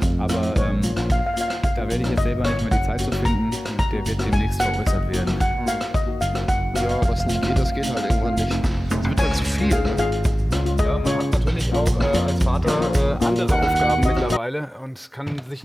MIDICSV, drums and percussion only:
0, 0, Header, 1, 2, 480
1, 0, Start_track
1, 0, Key_signature, -5, "minor"
1, 0, Tempo, 538600
1, 501, Time_signature, 4, 2, 24, 8
1, 12807, End_track
2, 0, Start_track
2, 0, Title_t, "Drums"
2, 16, Note_on_c, 9, 82, 56
2, 19, Note_on_c, 9, 36, 85
2, 20, Note_on_c, 9, 42, 57
2, 105, Note_off_c, 9, 82, 0
2, 108, Note_off_c, 9, 36, 0
2, 110, Note_off_c, 9, 42, 0
2, 258, Note_on_c, 9, 82, 85
2, 260, Note_on_c, 9, 37, 65
2, 260, Note_on_c, 9, 42, 66
2, 348, Note_off_c, 9, 82, 0
2, 349, Note_off_c, 9, 37, 0
2, 349, Note_off_c, 9, 42, 0
2, 380, Note_on_c, 9, 82, 23
2, 382, Note_on_c, 9, 42, 51
2, 469, Note_off_c, 9, 82, 0
2, 471, Note_off_c, 9, 42, 0
2, 499, Note_on_c, 9, 36, 101
2, 499, Note_on_c, 9, 42, 47
2, 502, Note_on_c, 9, 82, 57
2, 588, Note_off_c, 9, 36, 0
2, 588, Note_off_c, 9, 42, 0
2, 591, Note_off_c, 9, 82, 0
2, 740, Note_on_c, 9, 82, 79
2, 743, Note_on_c, 9, 42, 70
2, 829, Note_off_c, 9, 82, 0
2, 832, Note_off_c, 9, 42, 0
2, 859, Note_on_c, 9, 37, 75
2, 859, Note_on_c, 9, 42, 52
2, 948, Note_off_c, 9, 37, 0
2, 948, Note_off_c, 9, 42, 0
2, 977, Note_on_c, 9, 42, 55
2, 979, Note_on_c, 9, 36, 81
2, 985, Note_on_c, 9, 82, 55
2, 1066, Note_off_c, 9, 42, 0
2, 1068, Note_off_c, 9, 36, 0
2, 1074, Note_off_c, 9, 82, 0
2, 1219, Note_on_c, 9, 42, 70
2, 1223, Note_on_c, 9, 82, 72
2, 1308, Note_off_c, 9, 42, 0
2, 1312, Note_off_c, 9, 82, 0
2, 1336, Note_on_c, 9, 37, 74
2, 1336, Note_on_c, 9, 42, 52
2, 1426, Note_off_c, 9, 37, 0
2, 1426, Note_off_c, 9, 42, 0
2, 1455, Note_on_c, 9, 42, 50
2, 1457, Note_on_c, 9, 36, 91
2, 1464, Note_on_c, 9, 82, 51
2, 1544, Note_off_c, 9, 42, 0
2, 1546, Note_off_c, 9, 36, 0
2, 1553, Note_off_c, 9, 82, 0
2, 1693, Note_on_c, 9, 42, 69
2, 1702, Note_on_c, 9, 82, 78
2, 1782, Note_off_c, 9, 42, 0
2, 1791, Note_off_c, 9, 82, 0
2, 1816, Note_on_c, 9, 37, 67
2, 1816, Note_on_c, 9, 42, 47
2, 1825, Note_on_c, 9, 82, 22
2, 1905, Note_off_c, 9, 37, 0
2, 1905, Note_off_c, 9, 42, 0
2, 1914, Note_off_c, 9, 82, 0
2, 1937, Note_on_c, 9, 42, 68
2, 1938, Note_on_c, 9, 36, 81
2, 1943, Note_on_c, 9, 82, 52
2, 2026, Note_off_c, 9, 42, 0
2, 2027, Note_off_c, 9, 36, 0
2, 2032, Note_off_c, 9, 82, 0
2, 2177, Note_on_c, 9, 37, 77
2, 2177, Note_on_c, 9, 42, 76
2, 2266, Note_off_c, 9, 37, 0
2, 2266, Note_off_c, 9, 42, 0
2, 2303, Note_on_c, 9, 42, 55
2, 2393, Note_off_c, 9, 42, 0
2, 2418, Note_on_c, 9, 36, 84
2, 2421, Note_on_c, 9, 42, 57
2, 2422, Note_on_c, 9, 82, 54
2, 2508, Note_off_c, 9, 36, 0
2, 2510, Note_off_c, 9, 42, 0
2, 2512, Note_off_c, 9, 82, 0
2, 2660, Note_on_c, 9, 42, 75
2, 2662, Note_on_c, 9, 82, 71
2, 2749, Note_off_c, 9, 42, 0
2, 2751, Note_off_c, 9, 82, 0
2, 2778, Note_on_c, 9, 37, 71
2, 2778, Note_on_c, 9, 42, 60
2, 2867, Note_off_c, 9, 37, 0
2, 2867, Note_off_c, 9, 42, 0
2, 2897, Note_on_c, 9, 36, 79
2, 2898, Note_on_c, 9, 42, 55
2, 2900, Note_on_c, 9, 82, 61
2, 2986, Note_off_c, 9, 36, 0
2, 2987, Note_off_c, 9, 42, 0
2, 2989, Note_off_c, 9, 82, 0
2, 3136, Note_on_c, 9, 42, 66
2, 3141, Note_on_c, 9, 82, 79
2, 3225, Note_off_c, 9, 42, 0
2, 3230, Note_off_c, 9, 82, 0
2, 3255, Note_on_c, 9, 37, 68
2, 3255, Note_on_c, 9, 42, 58
2, 3344, Note_off_c, 9, 37, 0
2, 3344, Note_off_c, 9, 42, 0
2, 3376, Note_on_c, 9, 36, 90
2, 3378, Note_on_c, 9, 42, 57
2, 3378, Note_on_c, 9, 82, 53
2, 3466, Note_off_c, 9, 36, 0
2, 3467, Note_off_c, 9, 42, 0
2, 3467, Note_off_c, 9, 82, 0
2, 3615, Note_on_c, 9, 42, 79
2, 3617, Note_on_c, 9, 82, 81
2, 3704, Note_off_c, 9, 42, 0
2, 3706, Note_off_c, 9, 82, 0
2, 3734, Note_on_c, 9, 37, 67
2, 3734, Note_on_c, 9, 42, 52
2, 3742, Note_on_c, 9, 82, 25
2, 3823, Note_off_c, 9, 37, 0
2, 3823, Note_off_c, 9, 42, 0
2, 3831, Note_off_c, 9, 82, 0
2, 3855, Note_on_c, 9, 82, 58
2, 3856, Note_on_c, 9, 36, 83
2, 3856, Note_on_c, 9, 42, 58
2, 3944, Note_off_c, 9, 82, 0
2, 3945, Note_off_c, 9, 36, 0
2, 3945, Note_off_c, 9, 42, 0
2, 4097, Note_on_c, 9, 37, 72
2, 4097, Note_on_c, 9, 42, 76
2, 4103, Note_on_c, 9, 82, 92
2, 4186, Note_off_c, 9, 37, 0
2, 4186, Note_off_c, 9, 42, 0
2, 4192, Note_off_c, 9, 82, 0
2, 4218, Note_on_c, 9, 42, 49
2, 4307, Note_off_c, 9, 42, 0
2, 4336, Note_on_c, 9, 36, 95
2, 4336, Note_on_c, 9, 42, 54
2, 4341, Note_on_c, 9, 82, 61
2, 4425, Note_off_c, 9, 36, 0
2, 4425, Note_off_c, 9, 42, 0
2, 4430, Note_off_c, 9, 82, 0
2, 4575, Note_on_c, 9, 42, 71
2, 4580, Note_on_c, 9, 82, 85
2, 4664, Note_off_c, 9, 42, 0
2, 4670, Note_off_c, 9, 82, 0
2, 4697, Note_on_c, 9, 37, 70
2, 4697, Note_on_c, 9, 42, 51
2, 4786, Note_off_c, 9, 37, 0
2, 4786, Note_off_c, 9, 42, 0
2, 4816, Note_on_c, 9, 36, 78
2, 4817, Note_on_c, 9, 42, 61
2, 4820, Note_on_c, 9, 82, 62
2, 4905, Note_off_c, 9, 36, 0
2, 4906, Note_off_c, 9, 42, 0
2, 4909, Note_off_c, 9, 82, 0
2, 5055, Note_on_c, 9, 42, 61
2, 5057, Note_on_c, 9, 82, 88
2, 5144, Note_off_c, 9, 42, 0
2, 5146, Note_off_c, 9, 82, 0
2, 5175, Note_on_c, 9, 37, 80
2, 5175, Note_on_c, 9, 42, 54
2, 5264, Note_off_c, 9, 37, 0
2, 5264, Note_off_c, 9, 42, 0
2, 5297, Note_on_c, 9, 36, 93
2, 5298, Note_on_c, 9, 42, 49
2, 5305, Note_on_c, 9, 82, 61
2, 5386, Note_off_c, 9, 36, 0
2, 5387, Note_off_c, 9, 42, 0
2, 5394, Note_off_c, 9, 82, 0
2, 5538, Note_on_c, 9, 42, 72
2, 5538, Note_on_c, 9, 82, 80
2, 5627, Note_off_c, 9, 42, 0
2, 5627, Note_off_c, 9, 82, 0
2, 5659, Note_on_c, 9, 37, 70
2, 5659, Note_on_c, 9, 42, 51
2, 5665, Note_on_c, 9, 82, 24
2, 5748, Note_off_c, 9, 37, 0
2, 5748, Note_off_c, 9, 42, 0
2, 5754, Note_off_c, 9, 82, 0
2, 5778, Note_on_c, 9, 36, 78
2, 5779, Note_on_c, 9, 42, 65
2, 5785, Note_on_c, 9, 82, 60
2, 5867, Note_off_c, 9, 36, 0
2, 5868, Note_off_c, 9, 42, 0
2, 5874, Note_off_c, 9, 82, 0
2, 6018, Note_on_c, 9, 37, 74
2, 6018, Note_on_c, 9, 42, 73
2, 6025, Note_on_c, 9, 82, 84
2, 6107, Note_off_c, 9, 37, 0
2, 6107, Note_off_c, 9, 42, 0
2, 6114, Note_off_c, 9, 82, 0
2, 6139, Note_on_c, 9, 42, 52
2, 6229, Note_off_c, 9, 42, 0
2, 6258, Note_on_c, 9, 36, 93
2, 6261, Note_on_c, 9, 42, 49
2, 6264, Note_on_c, 9, 82, 54
2, 6347, Note_off_c, 9, 36, 0
2, 6350, Note_off_c, 9, 42, 0
2, 6353, Note_off_c, 9, 82, 0
2, 6498, Note_on_c, 9, 42, 69
2, 6499, Note_on_c, 9, 82, 78
2, 6587, Note_off_c, 9, 42, 0
2, 6588, Note_off_c, 9, 82, 0
2, 6619, Note_on_c, 9, 37, 78
2, 6619, Note_on_c, 9, 42, 49
2, 6626, Note_on_c, 9, 82, 23
2, 6708, Note_off_c, 9, 37, 0
2, 6708, Note_off_c, 9, 42, 0
2, 6715, Note_off_c, 9, 82, 0
2, 6738, Note_on_c, 9, 36, 82
2, 6738, Note_on_c, 9, 42, 60
2, 6743, Note_on_c, 9, 82, 63
2, 6827, Note_off_c, 9, 36, 0
2, 6827, Note_off_c, 9, 42, 0
2, 6832, Note_off_c, 9, 82, 0
2, 6977, Note_on_c, 9, 42, 74
2, 6983, Note_on_c, 9, 82, 78
2, 7066, Note_off_c, 9, 42, 0
2, 7072, Note_off_c, 9, 82, 0
2, 7099, Note_on_c, 9, 37, 72
2, 7099, Note_on_c, 9, 42, 62
2, 7107, Note_on_c, 9, 82, 22
2, 7188, Note_off_c, 9, 37, 0
2, 7188, Note_off_c, 9, 42, 0
2, 7196, Note_off_c, 9, 82, 0
2, 7219, Note_on_c, 9, 36, 82
2, 7220, Note_on_c, 9, 42, 52
2, 7227, Note_on_c, 9, 82, 61
2, 7308, Note_off_c, 9, 36, 0
2, 7309, Note_off_c, 9, 42, 0
2, 7316, Note_off_c, 9, 82, 0
2, 7463, Note_on_c, 9, 42, 74
2, 7463, Note_on_c, 9, 82, 81
2, 7552, Note_off_c, 9, 42, 0
2, 7552, Note_off_c, 9, 82, 0
2, 7581, Note_on_c, 9, 37, 70
2, 7581, Note_on_c, 9, 42, 53
2, 7583, Note_on_c, 9, 82, 24
2, 7670, Note_off_c, 9, 37, 0
2, 7670, Note_off_c, 9, 42, 0
2, 7673, Note_off_c, 9, 82, 0
2, 7699, Note_on_c, 9, 36, 90
2, 7700, Note_on_c, 9, 82, 60
2, 7701, Note_on_c, 9, 38, 61
2, 7788, Note_off_c, 9, 36, 0
2, 7789, Note_off_c, 9, 82, 0
2, 7790, Note_off_c, 9, 38, 0
2, 7936, Note_on_c, 9, 82, 89
2, 7941, Note_on_c, 9, 45, 68
2, 8026, Note_off_c, 9, 82, 0
2, 8030, Note_off_c, 9, 45, 0
2, 8060, Note_on_c, 9, 43, 70
2, 8149, Note_off_c, 9, 43, 0
2, 8178, Note_on_c, 9, 36, 102
2, 8178, Note_on_c, 9, 82, 88
2, 8179, Note_on_c, 9, 49, 96
2, 8267, Note_off_c, 9, 36, 0
2, 8267, Note_off_c, 9, 82, 0
2, 8268, Note_off_c, 9, 49, 0
2, 8297, Note_on_c, 9, 37, 75
2, 8298, Note_on_c, 9, 82, 28
2, 8386, Note_off_c, 9, 37, 0
2, 8387, Note_off_c, 9, 82, 0
2, 8415, Note_on_c, 9, 82, 75
2, 8417, Note_on_c, 9, 42, 82
2, 8505, Note_off_c, 9, 82, 0
2, 8506, Note_off_c, 9, 42, 0
2, 8537, Note_on_c, 9, 42, 55
2, 8626, Note_off_c, 9, 42, 0
2, 8655, Note_on_c, 9, 82, 101
2, 8656, Note_on_c, 9, 36, 91
2, 8656, Note_on_c, 9, 42, 65
2, 8744, Note_off_c, 9, 82, 0
2, 8745, Note_off_c, 9, 36, 0
2, 8745, Note_off_c, 9, 42, 0
2, 8776, Note_on_c, 9, 37, 79
2, 8865, Note_off_c, 9, 37, 0
2, 8893, Note_on_c, 9, 82, 77
2, 8896, Note_on_c, 9, 42, 76
2, 8983, Note_off_c, 9, 82, 0
2, 8985, Note_off_c, 9, 42, 0
2, 9017, Note_on_c, 9, 42, 60
2, 9107, Note_off_c, 9, 42, 0
2, 9130, Note_on_c, 9, 82, 94
2, 9136, Note_on_c, 9, 36, 106
2, 9136, Note_on_c, 9, 42, 53
2, 9219, Note_off_c, 9, 82, 0
2, 9225, Note_off_c, 9, 36, 0
2, 9226, Note_off_c, 9, 42, 0
2, 9253, Note_on_c, 9, 82, 33
2, 9342, Note_off_c, 9, 82, 0
2, 9369, Note_on_c, 9, 82, 73
2, 9377, Note_on_c, 9, 37, 83
2, 9377, Note_on_c, 9, 42, 84
2, 9458, Note_off_c, 9, 82, 0
2, 9466, Note_off_c, 9, 37, 0
2, 9466, Note_off_c, 9, 42, 0
2, 9500, Note_on_c, 9, 42, 57
2, 9589, Note_off_c, 9, 42, 0
2, 9611, Note_on_c, 9, 82, 86
2, 9617, Note_on_c, 9, 36, 91
2, 9619, Note_on_c, 9, 42, 70
2, 9700, Note_off_c, 9, 82, 0
2, 9706, Note_off_c, 9, 36, 0
2, 9708, Note_off_c, 9, 42, 0
2, 9853, Note_on_c, 9, 82, 80
2, 9861, Note_on_c, 9, 42, 82
2, 9942, Note_off_c, 9, 82, 0
2, 9950, Note_off_c, 9, 42, 0
2, 9982, Note_on_c, 9, 42, 55
2, 10071, Note_off_c, 9, 42, 0
2, 10091, Note_on_c, 9, 82, 84
2, 10098, Note_on_c, 9, 36, 107
2, 10100, Note_on_c, 9, 42, 61
2, 10180, Note_off_c, 9, 82, 0
2, 10187, Note_off_c, 9, 36, 0
2, 10189, Note_off_c, 9, 42, 0
2, 10216, Note_on_c, 9, 82, 28
2, 10221, Note_on_c, 9, 37, 77
2, 10305, Note_off_c, 9, 82, 0
2, 10310, Note_off_c, 9, 37, 0
2, 10332, Note_on_c, 9, 82, 76
2, 10342, Note_on_c, 9, 42, 83
2, 10421, Note_off_c, 9, 82, 0
2, 10431, Note_off_c, 9, 42, 0
2, 10464, Note_on_c, 9, 42, 64
2, 10553, Note_off_c, 9, 42, 0
2, 10573, Note_on_c, 9, 82, 94
2, 10579, Note_on_c, 9, 36, 91
2, 10580, Note_on_c, 9, 42, 68
2, 10662, Note_off_c, 9, 82, 0
2, 10668, Note_off_c, 9, 36, 0
2, 10670, Note_off_c, 9, 42, 0
2, 10698, Note_on_c, 9, 37, 95
2, 10787, Note_off_c, 9, 37, 0
2, 10816, Note_on_c, 9, 82, 69
2, 10822, Note_on_c, 9, 42, 90
2, 10905, Note_off_c, 9, 82, 0
2, 10911, Note_off_c, 9, 42, 0
2, 10943, Note_on_c, 9, 42, 65
2, 11032, Note_off_c, 9, 42, 0
2, 11055, Note_on_c, 9, 82, 86
2, 11058, Note_on_c, 9, 42, 62
2, 11059, Note_on_c, 9, 36, 96
2, 11144, Note_off_c, 9, 82, 0
2, 11147, Note_off_c, 9, 42, 0
2, 11148, Note_off_c, 9, 36, 0
2, 11177, Note_on_c, 9, 82, 28
2, 11266, Note_off_c, 9, 82, 0
2, 11295, Note_on_c, 9, 82, 68
2, 11301, Note_on_c, 9, 37, 87
2, 11301, Note_on_c, 9, 42, 82
2, 11384, Note_off_c, 9, 82, 0
2, 11390, Note_off_c, 9, 37, 0
2, 11390, Note_off_c, 9, 42, 0
2, 11422, Note_on_c, 9, 42, 60
2, 11511, Note_off_c, 9, 42, 0
2, 11532, Note_on_c, 9, 82, 85
2, 11540, Note_on_c, 9, 36, 92
2, 11544, Note_on_c, 9, 42, 70
2, 11621, Note_off_c, 9, 82, 0
2, 11630, Note_off_c, 9, 36, 0
2, 11633, Note_off_c, 9, 42, 0
2, 11776, Note_on_c, 9, 82, 78
2, 11779, Note_on_c, 9, 42, 84
2, 11865, Note_off_c, 9, 82, 0
2, 11868, Note_off_c, 9, 42, 0
2, 11902, Note_on_c, 9, 42, 58
2, 11991, Note_off_c, 9, 42, 0
2, 12017, Note_on_c, 9, 82, 94
2, 12021, Note_on_c, 9, 36, 99
2, 12021, Note_on_c, 9, 42, 57
2, 12106, Note_off_c, 9, 82, 0
2, 12110, Note_off_c, 9, 36, 0
2, 12111, Note_off_c, 9, 42, 0
2, 12141, Note_on_c, 9, 37, 82
2, 12142, Note_on_c, 9, 82, 25
2, 12230, Note_off_c, 9, 37, 0
2, 12231, Note_off_c, 9, 82, 0
2, 12259, Note_on_c, 9, 82, 73
2, 12261, Note_on_c, 9, 42, 74
2, 12348, Note_off_c, 9, 82, 0
2, 12350, Note_off_c, 9, 42, 0
2, 12381, Note_on_c, 9, 42, 53
2, 12470, Note_off_c, 9, 42, 0
2, 12500, Note_on_c, 9, 82, 94
2, 12501, Note_on_c, 9, 42, 68
2, 12502, Note_on_c, 9, 36, 98
2, 12590, Note_off_c, 9, 82, 0
2, 12591, Note_off_c, 9, 36, 0
2, 12591, Note_off_c, 9, 42, 0
2, 12622, Note_on_c, 9, 37, 84
2, 12711, Note_off_c, 9, 37, 0
2, 12740, Note_on_c, 9, 82, 73
2, 12742, Note_on_c, 9, 42, 84
2, 12807, Note_off_c, 9, 42, 0
2, 12807, Note_off_c, 9, 82, 0
2, 12807, End_track
0, 0, End_of_file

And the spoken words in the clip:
Aber ähm, da werde ich jetzt selber nicht mehr die Zeit zu finden. Der wird demnächst veräußert werden. Hm. Ja, was nicht geht, das geht halt irgendwann nicht. Es wird halt zu viel, ne? Ja, man hat natürlich auch äh, als Vater äh, andere Aufgaben mittlerweile und kann sich